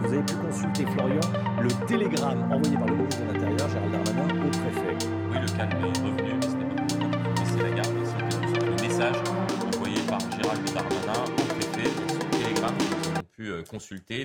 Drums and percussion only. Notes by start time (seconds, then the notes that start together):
0.28 open hi-hat
0.75 open hi-hat
1.22 open hi-hat
1.70 open hi-hat
2.17 open hi-hat
2.64 open hi-hat
3.11 open hi-hat
3.59 open hi-hat
4.06 open hi-hat
4.53 open hi-hat
5.00 open hi-hat
5.48 open hi-hat
5.95 open hi-hat
6.42 open hi-hat
6.89 open hi-hat
7.37 open hi-hat
7.84 open hi-hat
8.31 open hi-hat
8.78 open hi-hat
9.25 open hi-hat
9.49 snare, closed hi-hat
9.61 closed hi-hat
9.73 cross-stick, open hi-hat
9.85 closed hi-hat
9.96 snare, closed hi-hat
10.08 cross-stick, closed hi-hat
10.20 open hi-hat
10.32 closed hi-hat
10.44 cross-stick, snare, closed hi-hat
10.56 closed hi-hat
10.67 open hi-hat
10.79 cross-stick, closed hi-hat
10.91 snare, closed hi-hat
11.03 closed hi-hat
11.14 cross-stick, open hi-hat
11.26 closed hi-hat
11.38 snare, closed hi-hat
11.50 cross-stick, closed hi-hat
11.62 open hi-hat
11.74 closed hi-hat
11.85 cross-stick, snare, closed hi-hat
11.97 closed hi-hat
12.09 open hi-hat
12.21 cross-stick, closed hi-hat
12.33 snare, closed hi-hat
12.45 closed hi-hat
12.56 cross-stick, open hi-hat
12.68 closed hi-hat
12.80 snare, closed hi-hat
12.92 cross-stick, closed hi-hat
13.03 open hi-hat
13.15 closed hi-hat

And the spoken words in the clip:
Vous avez pu consulter, Florian, le télégramme envoyé par le ministre de l'Intérieur, Gérald Darmanin, au préfet. Oui, le calme est revenu, mais ce n'est pas pour autant qu'il faut baisser la garde. Voici en quelque sorte le message envoyé par Gérald Darmanin au préfet via ce télégramme que nous avons pu euh, consulter,